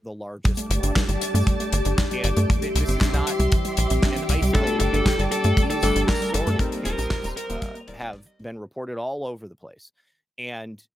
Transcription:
0.44 synth arpeggio sound G3, string machine G4 D5 A5 D6, kick, closed hi-hat
0.57 synth arpeggio sound A3, closed hi-hat
0.70 analog synth bass G1, closed hi-hat
0.83 analog synth bass G1, synth arpeggio sound D4, closed hi-hat
0.96 synth arpeggio sound G4, kick, snare, clap, closed hi-hat
1.09 analog synth bass G1, synth arpeggio sound G3, closed hi-hat
1.21 closed hi-hat
1.34 analog synth bass G2, synth arpeggio sound A3, closed hi-hat
1.47 synth arpeggio sound G3, kick, closed hi-hat
1.60 synth arpeggio sound A3, closed hi-hat
1.73 analog synth bass G1, closed hi-hat
1.85 analog synth bass G1, synth arpeggio sound D4, closed hi-hat
1.98 synth arpeggio sound G4, kick, snare, clap, closed hi-hat
2.11 synth arpeggio sound G3, closed hi-hat
2.24 analog synth bass G1, closed hi-hat
2.37 analog synth bass G2, synth arpeggio sound A3, closed hi-hat
2.50 synth arpeggio sound E3, string machine E5 C6, kick, closed hi-hat
2.62 synth arpeggio sound G3, closed hi-hat
2.75 analog synth bass C2, closed hi-hat
2.88 analog synth bass G1, synth arpeggio sound C4, closed hi-hat
3.01 synth arpeggio sound D4, kick, snare, clap, closed hi-hat
3.14 analog synth bass C2, synth arpeggio sound E3, closed hi-hat
3.27 closed hi-hat
3.39 analog synth bass C2, synth arpeggio sound G3, closed hi-hat
3.52 synth arpeggio sound E3, kick, closed hi-hat
3.65 synth arpeggio sound G3, closed hi-hat
3.77 analog synth bass A#1, closed hi-hat
3.90 analog synth bass A#1, synth arpeggio sound C4, closed hi-hat
4.03 synth arpeggio sound D4, kick, snare, clap, closed hi-hat
4.16 synth arpeggio sound E3, closed hi-hat
4.29 analog synth bass C2, closed hi-hat
4.42 analog synth bass C2, synth arpeggio sound G3, closed hi-hat
4.55 electric grand piano G3 A3 D4 A4, synth arpeggio sound G3, lead electric guitar A4, string machine D5 A5, kick, closed hi-hat
4.67 synth arpeggio sound A3, closed hi-hat
4.80 analog synth bass G1, lead electric guitar A4, closed hi-hat
4.93 analog synth bass G1, synth arpeggio sound D4, closed hi-hat
5.06 synth arpeggio sound G4, kick, snare, clap, closed hi-hat
5.19 analog synth bass G1, synth arpeggio sound G3, closed hi-hat
5.32 lead electric guitar A4, closed hi-hat
5.44 analog synth bass G2, synth arpeggio sound A3, closed hi-hat
5.57 synth arpeggio sound G3, kick, closed hi-hat
5.70 synth arpeggio sound A3, lead electric guitar A4, closed hi-hat
5.83 analog synth bass G1, electric grand piano G3 A3 D4 A4, closed hi-hat
5.96 analog synth bass G1, synth arpeggio sound D4, closed hi-hat
6.09 synth arpeggio sound G4, lead electric guitar A#4, kick, snare, clap, closed hi-hat
6.21 synth arpeggio sound G3, closed hi-hat
6.34 analog synth bass G1, lead electric guitar A4, closed hi-hat
6.47 analog synth bass G2, synth arpeggio sound A3, closed hi-hat
6.59 synth arpeggio sound G3, electric grand piano G3 C4 D#4 A#4, string machine C5 A#5 D#6, kick, closed hi-hat
6.72 synth arpeggio sound A#3, closed hi-hat
6.85 analog synth bass D#1, lead electric guitar A#4, closed hi-hat
6.98 analog synth bass A#1, synth arpeggio sound C4, closed hi-hat
7.10 synth arpeggio sound D#4, kick, snare, clap, closed hi-hat
7.24 analog synth bass D#1, synth arpeggio sound G3, closed hi-hat
7.37 lead electric guitar A#4, closed hi-hat
7.50 analog synth bass D#1, synth arpeggio sound A#3, closed hi-hat
7.62 synth arpeggio sound G3, kick, snare, closed hi-hat
7.75 synth arpeggio sound A#3, closed hi-hat
7.88 analog synth bass D#1, electric grand piano G3 C4 D#4 A#4, lead electric guitar D5, closed hi-hat
8.00 analog synth bass D#1, synth arpeggio sound C4, closed hi-hat
8.13 synth arpeggio sound D#4, kick, snare, clap, closed hi-hat
8.27 synth arpeggio sound G3, lead electric guitar D#5, closed hi-hat
8.39 analog synth bass A#1, closed hi-hat
8.52 analog synth bass A#1, synth arpeggio sound A#3, closed hi-hat

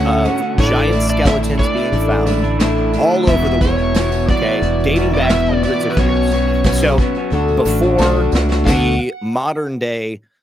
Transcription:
Already playing: fingered electric bass D2, clean electric guitar D3 A3 C#4 F#4, electric slide guitar F#5
0.08 closed hi-hat
0.23 clean electric guitar D3 A3 C#4 F#4, closed hi-hat, tambourine
0.40 clean electric guitar A3 C#4 F#4, closed hi-hat
0.57 fingered electric bass A1, clean electric guitar A2 D3 A3 D4 E4, electric slide guitar D5, kick, closed hi-hat, tambourine
0.75 closed hi-hat, tambourine
0.91 clean electric guitar D3 A3 D4 E4, closed hi-hat, tambourine
1.07 clean electric guitar A3 D4 E4, electric slide guitar D5, tambourine
1.24 clean electric guitar A2 D3 A3 D4 E4, electric slide guitar E5, kick, snare, closed hi-hat, tambourine
1.41 clean electric guitar A3 D4 E4, tambourine
1.57 clean electric guitar D3 A3 D4 E4, electric slide guitar D5, kick, closed hi-hat, tambourine
1.74 clean electric guitar A3 D4 E4, closed hi-hat, tambourine
1.92 fingered electric bass A1, twelve-string acoustic guitar D3 A3 D4 E4, closed hi-hat
2.10 tambourine
2.25 clean electric guitar D3 A3 D4 E4, closed hi-hat, tambourine
2.42 clean electric guitar A3 D4 E4, closed hi-hat, tambourine
2.58 clean electric guitar A2 D3 A3 D4 E4, snare, closed hi-hat, tambourine
2.77 closed hi-hat
2.93 clean electric guitar D3 A3 D4 E4, closed hi-hat, tambourine
3.09 clean electric guitar A3 D4 E4, closed hi-hat
3.26 fingered electric bass E1, clean electric guitar E2 B2 E3 B3 E4 F#4, electric slide guitar E5, kick, closed hi-hat, tambourine
3.45 closed hi-hat, tambourine
3.60 clean electric guitar E3 B3 E4 F#4, electric slide guitar C#5, kick, closed hi-hat, tambourine
3.76 clean electric guitar E3 B3 E4 F#4, closed hi-hat, tambourine
3.93 clean electric guitar E2 B2 E3 B3 E4 F#4, snare, closed hi-hat, tambourine
4.10 clean electric guitar E3 B3 E4 F#4, closed hi-hat, tambourine
4.27 clean electric guitar E3 B3 E4 F#4, electric slide guitar D5, kick, closed hi-hat
4.31 twelve-string acoustic guitar E3
4.44 clean electric guitar E3 B3 E4 F#4, tambourine
4.62 fingered electric bass E1, twelve-string acoustic guitar E3 B3 E4 F#4, closed hi-hat
4.80 tambourine
4.95 clean electric guitar E3 B3 E4 F#4, closed hi-hat, tambourine
4.99 twelve-string acoustic guitar E3
5.12 clean electric guitar E3 B3 E4 F#4, electric slide guitar E5, tambourine
5.29 clean electric guitar E2 B2 E3 B3 E4 F#4, snare, closed hi-hat, tambourine
5.46 closed hi-hat
5.62 clean electric guitar E3 B3 E4 F#4, electric slide guitar D5, closed hi-hat, tambourine
5.79 clean electric guitar E3 B3 E4 F#4, closed hi-hat
5.90 electric slide guitar B4
5.96 fingered electric bass B1, clean electric guitar B2 F#3 B3 C#4 F#4, electric slide guitar C#5, kick, closed hi-hat, tambourine
6.14 closed hi-hat, tambourine
6.31 clean electric guitar F#3 B3 C#4 F#4, closed hi-hat, tambourine
6.47 clean electric guitar B3 C#4 F#4, tambourine
6.64 clean electric guitar B2 F#3 B3 C#4 F#4, kick, snare, closed hi-hat, tambourine
6.81 clean electric guitar B3 C#4 F#4, tambourine
6.97 clean electric guitar F#3 B3 C#4, twelve-string acoustic guitar F#4, kick, snare, closed hi-hat, tambourine
7.01 clean electric guitar F#4
7.15 clean electric guitar B3 C#4 F#4, closed hi-hat, tambourine
7.31 fingered electric bass D2, clean electric guitar D3 A3 D4 F#4, closed hi-hat, tambourine
7.48 tambourine
7.65 fingered electric bass A1, clean electric guitar D3 A3 D4 F#4, closed hi-hat, tambourine
7.82 clean electric guitar A3 D4 F#4, closed hi-hat, tambourine
7.98 fingered electric bass B1, clean electric guitar D3 A3 D4 F#4, snare, tambourine
8.16 tambourine
8.32 fingered electric bass C#2, clean electric guitar D3 A3 D4 F#4, snare, tambourine
8.49 clean electric guitar A3 D4 F#4, snare, tambourine
8.65 fingered electric bass D2, clean electric guitar D3 A3 D4 F#4, electric slide guitar F#5, kick, snare, tambourine, crash

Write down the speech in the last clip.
of giant skeletons being found all over the world. Okay, dating back Okay. hundreds of years. So before the modern day